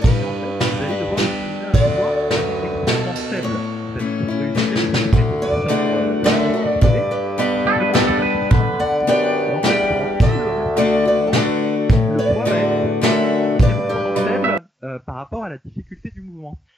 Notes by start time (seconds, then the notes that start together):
0.02 G2 B4, kick, ride
0.60 G3 B3 D4 G4, snare, ride
0.89 D4 G4
1.17 G3 B3 D4 G4, snare, ride
1.74 D2 D3 D5, kick, ride
2.16 C#5
2.31 F#2 B4, snare, ride
2.87 B2 A4, snare, ride
3.15 ride
3.36 B4
3.43 A2 C#5
3.99 E3 A3 C#4 E4
4.28 C#4 E4
4.55 E3 A3 C#4 E4, snare
4.75 snare
4.94 snare
5.13 D2 D3, kick, closed hi-hat
5.42 B4 D5
5.68 E2 D3 A3 D4 F#4 A4 D5, closed hi-hat
6.24 F#2 D3 A3 D4 F#4 A4 D5 E5, snare, closed hi-hat
6.54 D4 F#4
6.67 D5
6.81 G2 B4 D5, kick, closed hi-hat
7.11 G4 B4
7.38 G3 B3 D4 G4 B4 D5, closed hi-hat
7.67 A4
7.80 B4
7.94 G3 B3 D4 G4 A4 B4 D5, snare, closed hi-hat
8.07 A4
8.22 B4
8.51 D3 B4, kick, closed hi-hat
8.80 D5 F#5
9.07 F#2 B3 D4 G4 B4 D5 G5, closed hi-hat
9.63 E2 G3 B3 D4 G4 B4 D5 G5, snare, closed hi-hat
10.20 D2 D3 A4 E5, kick, closed hi-hat
10.76 D3 A3 D4 F#4 A4 D5, closed hi-hat
11.05 D4 F#4 B4 D5
11.27 A4
11.32 D3 A3 D4 F#4 A4 B4 D5, snare, closed hi-hat
11.90 A2, kick, closed hi-hat
12.19 B4 D5
12.45 E2 D3 A3 D4 F#4 A4 D5, closed hi-hat
13.02 F#2 D3 A3 D4 F#4 A4 D5 E5, snare, closed hi-hat
13.59 G2 B4 D5, kick, closed hi-hat
13.89 G4 B4
14.15 F#3 G3 B4 D5, closed hi-hat
14.44 E5